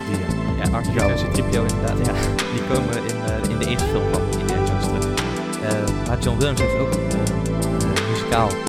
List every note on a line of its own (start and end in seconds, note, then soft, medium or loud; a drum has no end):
0.00 0.47 E3 medium
0.00 0.47 G3 medium
0.00 0.48 A3 medium
0.00 0.49 C4 medium
0.00 1.00 G4 medium
0.00 0.49 A4 medium
0.00 0.95 A4 medium
0.00 0.96 E5 medium
0.00 0.97 A5 medium
0.00 0.95 C6 medium
0.14 low conga medium
0.14 shaker soft
0.29 0.93 A1 medium
0.29 shaker soft
0.47 0.95 E3 medium
0.47 0.95 G3 medium
0.47 0.95 A3 medium
0.47 0.96 C4 medium
0.47 0.96 A4 medium
0.47 kick medium
0.64 kick loud
0.64 high conga medium
0.64 shaker medium
0.84 shaker soft
0.97 2.32 G1 medium
0.97 1.47 E3 medium
0.97 1.48 G3 medium
0.97 1.48 B3 medium
0.97 1.49 D4 medium
0.97 1.49 G4 medium
0.97 6.54 B4 medium
0.97 8.68 E5 medium
0.97 3.76 G5 medium
0.97 6.54 D6 medium
0.97 kick loud
0.97 closed hi-hat soft
0.97 shaker soft
1.02 2.41 D5 medium
1.34 low conga medium
1.34 shaker medium
1.51 1.99 E3 medium
1.51 2.00 G3 medium
1.51 2.00 B3 medium
1.51 2.00 D4 medium
1.51 2.01 A4 medium
1.51 closed hi-hat soft
1.51 high conga medium
1.51 shaker soft
1.69 closed hi-hat medium
1.69 shaker soft
1.88 closed hi-hat soft
2.00 3.73 E3 medium
2.00 3.74 G3 medium
2.00 3.74 B3 medium
2.05 3.75 D4 medium
2.05 3.76 G4 loud
2.05 shaker medium
2.23 closed hi-hat soft
2.23 shaker soft
2.39 3.80 B4 medium
2.39 clap medium
2.39 closed hi-hat medium
2.39 shaker soft
2.57 closed hi-hat soft
2.57 high conga medium
2.73 2.88 D2 medium
2.73 shaker medium
2.93 closed hi-hat soft
2.93 shaker soft
3.09 closed hi-hat soft
3.09 shaker soft
3.27 kick medium
3.27 closed hi-hat soft
3.44 3.70 D2 medium
3.44 high conga medium
3.44 shaker medium
3.63 closed hi-hat soft
3.63 shaker soft
3.77 5.12 G1 medium
3.77 4.27 E3 medium
3.77 4.27 G3 medium
3.77 4.27 B3 medium
3.77 4.28 D4 medium
3.77 4.28 G4 medium
3.77 4.29 A4 medium
3.77 6.55 A5 medium
3.77 kick loud
3.77 closed hi-hat medium
3.77 shaker soft
4.13 kick medium
4.13 low conga medium
4.13 shaker medium
4.29 4.79 E3 medium
4.29 4.79 G3 medium
4.29 4.79 B3 medium
4.29 4.45 G4 medium
4.29 high conga medium
4.33 4.80 D4 medium
4.33 4.80 A4 medium
4.33 closed hi-hat soft
4.33 shaker soft
4.49 5.19 G4 medium
4.49 closed hi-hat medium
4.49 shaker soft
4.67 closed hi-hat soft
4.80 6.52 E3 medium
4.80 6.53 G3 medium
4.80 6.54 B3 medium
4.80 low conga medium
4.80 shaker medium
4.85 6.54 D4 medium
4.85 6.55 G4 medium
5.02 closed hi-hat soft
5.02 shaker soft
5.18 5.32 B1 medium
5.18 6.19 E4 medium
5.18 clap medium
5.18 closed hi-hat medium
5.18 shaker soft
5.36 closed hi-hat soft
5.36 high conga medium
5.53 shaker medium
5.71 closed hi-hat soft
5.71 low conga medium
5.71 shaker soft
5.88 6.51 G1 medium
5.88 closed hi-hat medium
5.88 shaker soft
6.06 kick medium
6.06 closed hi-hat soft
6.23 kick medium
6.23 high conga medium
6.23 shaker medium
6.41 closed hi-hat soft
6.41 shaker soft
6.56 7.91 A1 loud
6.56 7.06 E3 medium
6.56 7.06 G3 medium
6.56 7.07 A3 medium
6.56 7.07 C4 medium
6.56 7.07 G4 medium
6.56 8.68 A4 medium
6.56 8.68 G5 medium
6.56 8.68 C6 medium
6.56 kick loud
6.56 closed hi-hat soft
6.56 shaker soft
6.60 8.02 C5 loud
6.92 low conga medium
6.92 shaker medium
7.09 7.57 E3 medium
7.09 7.58 G3 medium
7.09 7.58 A3 medium
7.09 7.58 C4 medium
7.09 7.59 A4 medium
7.09 closed hi-hat soft
7.09 high conga medium
7.09 shaker soft
7.27 closed hi-hat medium
7.27 shaker soft
7.46 closed hi-hat soft
7.59 8.68 E3 medium
7.59 8.68 G3 medium
7.59 8.68 A3 medium
7.59 shaker medium
7.63 8.68 C4 medium
7.63 8.68 G4 loud
7.81 closed hi-hat soft
7.81 shaker soft
7.96 8.62 A4 medium
7.96 clap medium
7.96 closed hi-hat medium
7.96 shaker soft
8.16 closed hi-hat soft
8.16 high conga medium
8.32 8.46 E1 medium
8.32 shaker medium
8.50 closed hi-hat soft
8.50 shaker soft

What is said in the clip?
die ja. Ja, Arthur gouden en Citripio inderdaad. Ja, die komen in, in de eerste film van Indiana Jones terug. Eh, maar John Williams heeft ook een eh, muzikaal